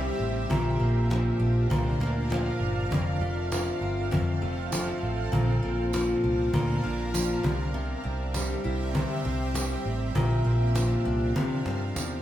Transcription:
Already playing: C3 G3 C4 E4 G4 E5
0.20 A1
0.50 A#1 A#2 D4 A#4 F5, cajon bass
0.80 A#1 A#3
1.10 F3, cajon slap
1.40 A#1 D4
1.70 C2 A#2, cajon bass
1.99 D2 A#3, cajon slap
2.30 F3, cajon slap
2.61 G1
2.90 F1 F2 C4 A4, cajon bass
3.21 F1 A3
3.52 F3, cajon slap, tambourine
3.81 G1 C4
4.11 F2, cajon bass
4.42 F1 A3
4.72 F3, cajon slap, tambourine
5.03 A1
5.32 A#1 A#2 D4 A#4 F5, cajon bass
5.63 A#1 A#3
5.93 F3, cajon slap, tambourine
6.24 C2 D4
6.54 D2 A#2, cajon bass
6.84 A#1 A#3
7.14 F3, cajon slap, tambourine
7.43 C2 C3 C4 G4 E5, cajon bass
7.74 C3
8.04 C2 C4
8.34 G3, cajon slap, tambourine
8.64 C2 E4
8.94 C3, cajon bass
9.25 C2 C4
9.54 G3, cajon slap, tambourine
9.86 A1
10.14 A#1 A#2 D4 A#4 F5, cajon bass
10.45 A#1 A#3
10.75 F3, cajon slap, tambourine
11.05 C2 D4
11.36 C3 C4 G4, cajon bass
11.66 G2 C4, cajon slap
11.96 E2, cajon slap, tambourine

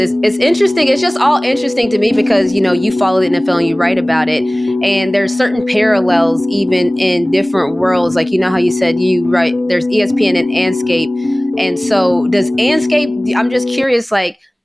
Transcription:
0.10 B3
0.39 F#4
0.53 B3
0.67 F#4
0.82 B3
0.97 F#4
1.25 B3
1.52 B4
1.83 B3
2.10 B3 C#4
2.39 F#4
2.55 B3
2.69 F#4
2.82 B3
2.97 F#4
3.25 C#4
3.54 A4
3.82 B3
4.09 B3
4.39 F#4
4.53 B3
4.68 F#4
4.82 B3
4.96 F#4
5.25 B3
5.54 B4
5.82 B3
6.10 B3 C#4
6.39 F#4
6.54 B3
6.68 F#4
6.83 B3
6.96 F#4
7.25 C#4
7.55 A4
7.83 B3
8.11 B3
8.39 F#4
8.55 B3
8.68 F#4
8.82 B3
8.96 F#4
9.25 B3
9.53 B4
9.81 B3
10.10 B3 C#4
10.39 F#4
10.54 B3
10.67 F#4
10.83 B3
10.97 F#4
11.24 C#4
11.53 A4
11.82 B3
12.10 B3
12.39 F#4
12.54 B3
12.68 F#4
12.81 B3
12.96 F#4
13.24 B3
13.53 B4

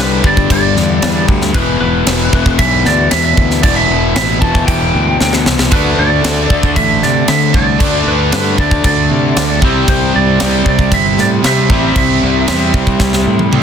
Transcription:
Already playing: C2 G2 D3 G3
0.00 B4
0.23 G1 G2 D3 G3 D5, kick
0.37 kick
0.50 G1 D5, kick, crash
0.76 E2, snare
1.02 E2, snare, crash
1.28 D2, kick
1.42 snare
1.53 E1 E2 B2 E3 B4, kick, crash
1.81 E1 B4
2.07 E1, snare, crash
2.32 E1 E2 B2 E3, kick
2.46 kick
2.59 B1 E5, kick, crash
2.85 D2 D5, snare
3.11 E2 E5, snare, crash
3.24 E5
3.37 D2, kick
3.51 snare
3.63 E1 E2 B2 E3 D5, kick, crash
3.76 E5
3.90 E1
4.16 A1 E5, snare, crash
4.41 E1 E2 B2 E3 A5, kick
4.55 kick
4.67 E1 G5, kick, crash
4.95 D2
5.21 D2, snare
5.33 snare
5.46 C2, snare
5.59 snare
5.71 D2 D3 A3 D4 B4, kick, crash
5.98 D2 D5
6.24 D2, snare, crash
6.50 D2 D3 A3 D4, kick
6.63 kick
6.76 A1 E5, kick, crash
7.03 C3 D5, snare
7.28 D3 E5, snare, crash
7.53 C2 D3 A3 D4 D5, kick
7.79 D2 D3 A3 D4, kick, crash
8.07 D2 B4
8.32 G2 B4, snare, crash
8.58 D2 D3 A3 D4 D5, kick
8.71 kick
8.84 D2 D5, kick, crash
9.11 C3
9.36 D2, snare, crash
9.61 C2 C3 G3 C4, kick
9.88 C2 C5, kick, crash
10.16 C2 D5
10.39 C2 C3 G3 C4, snare, crash
10.66 C2 D5, kick
10.79 kick
10.92 G1 E5, kick, crash
11.18 A2 D5, snare
11.42 C3 G3 C4, snare, crash
11.46 E5
11.69 A1 C3 G3 C4, kick
11.96 C2 E5, kick, crash
12.23 C2
12.47 E2 C3 G3 C4, snare, crash
12.74 C2, kick
12.87 kick
13.00 C2, kick, snare
13.13 snare
13.27 A2
13.39 high tom
13.51 A2 C3 G3 C4, mid tom

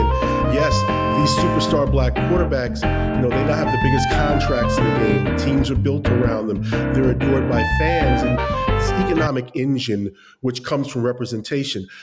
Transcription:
Already playing: C2 A#4
0.11 C5
0.22 C2 C3 E3 A#3 D4
0.40 C2 D#5
0.59 C5
0.71 G2
0.88 F1 F3 A3 D#4 G4
1.20 F1
1.37 A1 F3 A3 D#4 G4
1.68 A1
1.86 C2
2.16 C2 F3 A3 D#4 G4
2.35 D2
2.66 D2
2.82 F1 F3 A3 D#4 G4
3.14 F1
3.31 A1 F3 A3 D#4 G4
3.63 A1 A5
3.81 F1
3.99 G5
4.11 F1 F3 A3 D#4 G4
4.16 F#5
4.30 F1 F5
4.48 D5
4.60 F1
4.65 C5
4.77 C2 C3 E3 A#3 D4 A4
4.98 G4
5.09 C2
5.25 E2 C3 E3 A#3 D4
5.58 E2
5.75 G2
6.05 G2 C3 E3 A#3 D4
6.24 A2
6.55 A2
6.72 C2 C3 E3 A#3 D4
7.03 C2
7.21 E2 C3 E3 A#3 D4
7.52 E2
7.58 A5
7.70 C2
7.89 G5
8.01 C2 C3 E3 A#3 D4 G5
8.19 C2 D#5
8.38 G4 A#4 D5
8.49 F#1
8.54 C5
8.68 G1 G3 B3 F4 A4
8.87 G4
8.98 G1
9.16 B1 G3 B3 F4 A4

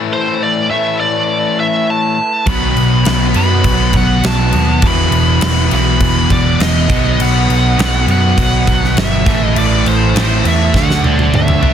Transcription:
Already playing: A2 E3 A3 E4 B4
0.13 C5
0.43 D5
0.70 A2 E3 A3 E5
1.00 D5
1.60 E5
1.90 A5
2.47 B1 B2 F#3 B3 F#4 B5, kick, crash
2.76 B1, crash
3.05 B1, snare, crash
3.34 F#2 B2 F#3 B3 B5, crash
3.64 B1, kick, crash
3.93 B1 F#5, kick, crash
4.24 B1 A5, snare, crash
4.53 D#2, crash
4.82 E1 E2 B2 E3 E4 F#5, kick, crash
4.87 B5
5.12 E1, crash
5.41 E1, snare, crash
5.71 B1 E2 B2 E3 B5, crash
6.00 E1, kick, crash
6.30 E1 D5, kick, crash
6.60 E1 D#5, snare, crash
6.89 B1 B2 F#3 B3 F#4, kick, crash
7.13 D#5
7.19 B1 F#5, crash
7.49 B1, crash
7.76 B1 B2 F#3 B3, crash
7.80 snare
8.07 F#2 F#5, crash
8.38 B1, kick, crash
8.67 B1, kick, crash
8.84 snare
8.97 G1 E5, snare, crash
9.25 A1 A2 E3 A3 E4, kick, snare, crash
9.42 D#5
9.56 A1 D5, crash
9.86 A1 C5, crash
10.15 A1 A2 E3 A3 C5, snare, crash
10.45 E2 E5, crash
10.74 D2 D3 A3 D4 A4 E5 F#5, kick, snare
10.90 snare
11.04 D2 D5, high tom
11.19 high tom
11.32 D2 E5, mid tom
11.48 mid tom
11.62 C2 D3 A3 D4, floor tom

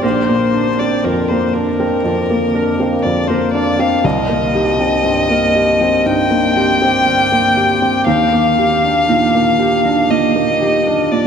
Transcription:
Already playing: C4
0.03 A#1 A#4 C5
0.28 A#3 A#5
0.54 D4 D5
0.79 C4 D5
1.04 F2 A#4
1.28 A#3 C5 A#5
1.53 D4 A#4
1.80 C4 A#4
2.04 F2 D5
2.30 A#3 D5
2.54 D4 A#4
2.80 C4 F5
3.03 F2 D5 A#5
3.28 A#3 A#4 C5
3.54 D4 D5 F5
3.79 C4 F5
4.04 C2 C4 D#5
4.29 A#3 A#4
4.55 D#4 G4
4.79 C4 D#4
5.04 G2 C4
5.30 A#3 A#4
5.55 G4
5.81 C4
6.06 G2 D#4 G5
6.31 A#3 D#4
6.56 C4 G4
6.82 C4 G4
7.06 G2 A#4
7.32 A#3 C4
7.56 G4
7.82 C4 G4
8.06 D#2 D#4 F5
8.32 A#3 D6
8.58 G4
8.83 D4 G4
9.09 A#2 D#4
9.35 A#3
9.59 G4
9.84 D4 D#4
10.10 A#2 G4 D#5
10.36 A#3 G4
10.61 D#4 G4
10.86 D4 A#4
11.11 A#2 D5

